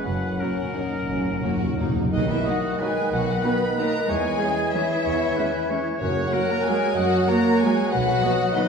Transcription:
0.05 F#1 F#2 F#3 C#4 B4 F#5
0.21 F#2
0.29 F#2
0.37 F#2 F#3 A#3 C#4 A#4
0.45 F#2
0.54 F#2
0.62 F#2
0.70 F#2
0.76 F#2 F#3 A#3 D#4
0.86 F#2
0.94 F#2
1.02 F#2
1.09 F#1 F#2 C#4
1.17 F#2
1.24 F#2
1.33 F#2
1.41 F#2 F#3 A#3 F#4
1.49 F#2
1.57 F#2
1.64 F#2
1.73 F#2
1.79 F#2 F#3 A#3 D#4
1.89 F#2
1.96 F#2
2.03 F#2
2.12 B1 D#3 D#4 D#5 F#6
2.29 E3 E4 E5
2.45 F#3 D#4 F#4 D#5 F#5
2.79 F#3 G#3 D#4 G#4 B4 G#5
3.11 B1 F#3 F#4 F#5
3.43 F#3 B3 D#4 B4 B5
3.77 F#3 A#3 D#4 A#4 A#5
4.09 E2 E3 G#3 G#4 C#5 G#5 G#6
4.41 G#3 C#4 G#4
4.73 E3 G#3 C#4 E4 C#5 E5
5.05 E2 C#5
5.36 G#3 C#4 B4
5.70 G#3 C#4 C#5
6.00 F#2 C#3 F#3 C#4 A#4 C#5 F#6
6.31 F#3 A#3 F#4 A#4 F#5
6.48 A#3 A#4 A#5
6.64 F#3 G#3 A#3 G#4 G#5
6.96 F#2 F#3 F#4 D#5 F#5
7.28 F#3 A#3 A#4 C#5 A#5
7.61 F#3 G#3 A#3 G#4 G#5
7.92 B1 F#3 F#4 B4 F#5 F#6
8.23 F#3 B3 D#5
8.54 D#3 F#3 B3 D#4 B4 D#5

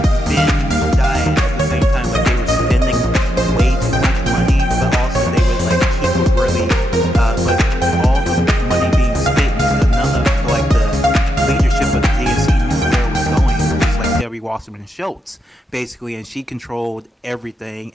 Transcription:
Already playing: D#3 G3 A#3 G4
0.04 D#5, kick, closed hi-hat
0.15 closed hi-hat
0.26 D#2, open hi-hat
0.37 D#2 F5, closed hi-hat
0.48 kick, clap, closed hi-hat
0.59 clap, closed hi-hat
0.70 D#2 F5, open hi-hat
0.82 D#2, closed hi-hat
0.93 kick, closed hi-hat
1.04 F5, closed hi-hat
1.15 D#2, open hi-hat
1.26 D#2, closed hi-hat
1.37 C#5, kick, clap, closed hi-hat
1.48 closed hi-hat
1.59 D#2 C#5, open hi-hat
1.70 D#2, closed hi-hat
1.82 F3 C#4 G#4 C#5, kick, closed hi-hat
1.93 closed hi-hat
2.04 A#1, open hi-hat
2.15 A#1 D#5, closed hi-hat
2.26 kick, clap, closed hi-hat
2.37 closed hi-hat
2.48 A#1 D#5, open hi-hat
2.59 A#1, closed hi-hat
2.70 kick, closed hi-hat
2.82 D#5, closed hi-hat
2.93 A#1, open hi-hat
3.04 A#1, closed hi-hat
3.15 C5, kick, clap, closed hi-hat
3.26 closed hi-hat
3.37 A#1 C5, open hi-hat
3.48 A#1, closed hi-hat
3.59 F5, kick, closed hi-hat
3.71 closed hi-hat
3.82 A#1, open hi-hat
3.93 A#1 G5, closed hi-hat
4.04 kick, clap, closed hi-hat
4.15 clap, closed hi-hat
4.26 A#1 G5, open hi-hat
4.37 A#1, closed hi-hat
4.48 kick, closed hi-hat
4.59 G5, closed hi-hat
4.71 A#1, open hi-hat
4.82 A#1, closed hi-hat
4.93 D#5, kick, clap, closed hi-hat
5.04 closed hi-hat
5.15 A#1 C#5, open hi-hat
5.26 F2, closed hi-hat
5.37 F3 G#3 C4 G4 C5, kick, closed hi-hat, crash
5.48 closed hi-hat
5.59 F2, open hi-hat
5.71 F2 C5, closed hi-hat
5.82 kick, clap, closed hi-hat
5.93 closed hi-hat
6.04 F2 C5, open hi-hat
6.15 F2, closed hi-hat
6.26 kick, closed hi-hat
6.37 C5, closed hi-hat
6.48 F2, open hi-hat
6.59 F2, closed hi-hat
6.70 A#4, kick, clap, closed hi-hat
6.82 closed hi-hat
6.93 F2 A#4, open hi-hat
7.04 F2, closed hi-hat
7.15 G#4 F5, kick, closed hi-hat
7.26 closed hi-hat
7.37 F2, open hi-hat
7.48 F2 G5, closed hi-hat
7.59 kick, clap, closed hi-hat
7.71 clap, closed hi-hat
7.82 F2 G5, open hi-hat
7.93 F2, closed hi-hat
8.04 kick, closed hi-hat
8.15 G5, closed hi-hat
8.26 F2, open hi-hat
8.37 F2, closed hi-hat
8.48 D#5, kick, clap, closed hi-hat
8.60 closed hi-hat
8.71 F2 D#5, open hi-hat
8.82 F2, closed hi-hat
8.93 D#3 C#4 D#5, kick, closed hi-hat
9.04 closed hi-hat
9.15 C#2, open hi-hat
9.26 C#2 F5, closed hi-hat
9.37 kick, clap, closed hi-hat
9.48 closed hi-hat
9.59 C#2 F5, open hi-hat
9.70 C#2, closed hi-hat
9.82 kick, closed hi-hat
9.93 F5, closed hi-hat
10.04 C#2, open hi-hat
10.15 C#2, closed hi-hat
10.26 C#5, kick, clap, closed hi-hat
10.37 closed hi-hat
10.48 C#2 C#5, open hi-hat
10.59 C#2, closed hi-hat
10.70 D#5, kick, closed hi-hat
10.82 closed hi-hat
10.93 C#2, open hi-hat
11.04 C#2 F5, closed hi-hat
11.15 kick, clap, closed hi-hat
11.26 clap, closed hi-hat
11.37 C#2 F5, open hi-hat
11.48 C#2, closed hi-hat
11.59 kick, closed hi-hat
11.71 F5, closed hi-hat
11.82 C#2, open hi-hat
11.93 C#2, closed hi-hat
12.04 G5, kick, clap, closed hi-hat
12.15 closed hi-hat
12.26 G#1 G#5, open hi-hat
12.37 G#1, closed hi-hat
12.48 G3 A#3 G4 G5, kick, closed hi-hat
12.59 closed hi-hat
12.71 D#2, open hi-hat
12.82 D#2 G5, closed hi-hat
12.93 kick, clap, closed hi-hat
13.04 closed hi-hat
13.15 D#2 G5, open hi-hat
13.26 D#2, closed hi-hat
13.37 kick, closed hi-hat
13.48 G5, closed hi-hat
13.59 D#2, open hi-hat
13.71 D#2, closed hi-hat
13.82 F5, kick, clap, closed hi-hat
13.93 closed hi-hat
14.04 D#2 F5, open hi-hat
14.15 D#2, closed hi-hat

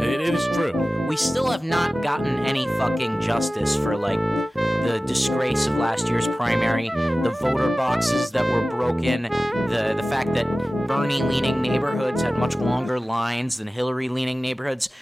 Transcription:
0.00 F3 D5
0.05 D4
0.21 C5
0.26 B1 F3 D4
0.33 D5
0.49 F3 D4
0.72 A1 E3 C4 D5
0.78 C5
0.97 E3 C4
1.10 A4
1.20 F1 E3 C4
1.43 E3 C4
1.68 E1 E3 G#3 G#4
1.93 E3 G#3 B4
2.07 A4
2.15 B1 E3 G#3 G#4
2.41 E3 G#3
2.56 D5
2.64 A1 C5
2.87 E3 C4
2.98 A4
3.13 A1
3.31 G#4
3.36 E3 C4
3.59 D2 G#4
3.76 A4
3.83 F3 D4
3.97 B4
4.06 A1 A4
4.31 F3 D4
4.55 A1 C5
4.78 E3 C4
4.88 A4
5.02 C2
5.20 G#4
5.26 E3 C4
5.49 D2 G#4
5.67 A4
5.74 F3 D4
5.90 B4
5.97 A#1 A4
6.21 F3 D4
6.45 A1 C5
6.69 E3 C4
6.87 E5
6.93 E2 D5
7.09 B4 C5
7.16 E3 C4
7.21 C5
7.34 D5
7.40 D2
7.44 E5
7.55 D5
7.63 F3 D4
7.78 C5
7.88 A#1 D5
7.96 E5
8.06 D5
8.12 F3 D4
8.35 A1 C5
8.58 E3 C4
8.69 A4
8.82 E2
9.05 E3 C4
9.30 E1 G#4
9.52 B1 E3 G#3 B4
9.67 A4
9.78 G#1 G#4
10.00 E1 E3 G#3
10.23 E1 E3 G#3 G#4
10.42 A4
10.48 E3 G#3
10.57 B4
10.66 A4
10.71 B1 E3 G#3 G#4
10.88 A4
10.94 E3 G#3
11.01 B4
11.17 E1 E3 G#3 B4
11.42 E3 G#3 A4
11.65 B1 E3 G#3 G#4
11.84 A4
11.89 E3 G#3
11.97 G#4 A4
12.12 E1 E3 G#3 B4
12.31 A4
12.36 E3 G#3
12.48 G#4
12.60 B1 E3 G#3 E4
12.79 F4
12.83 E3 G#3

